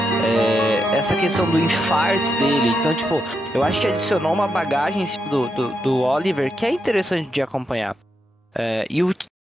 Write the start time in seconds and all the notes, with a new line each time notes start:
Already playing: G#2 G3 A#3 C#5 A#5
0.11 G4
0.36 G#3 D#5 G#5
0.59 C#6
0.84 D#5
1.09 G3 G4 G5
1.34 G#2 A#3 A#5
1.60 G3
1.87 C#5
2.15 G4
2.41 D#5
2.72 C#6
3.03 D#5
3.32 G4
3.61 G#2 G#3 G#5
3.69 G#3
3.76 D#4
3.82 B4
3.89 D#5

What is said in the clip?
é, essa questão do infarto dele. Então, tipo, eu acho que adicionou uma bagagem em cima do, do, do Oliver que é interessante de acompanhar. É, e, o,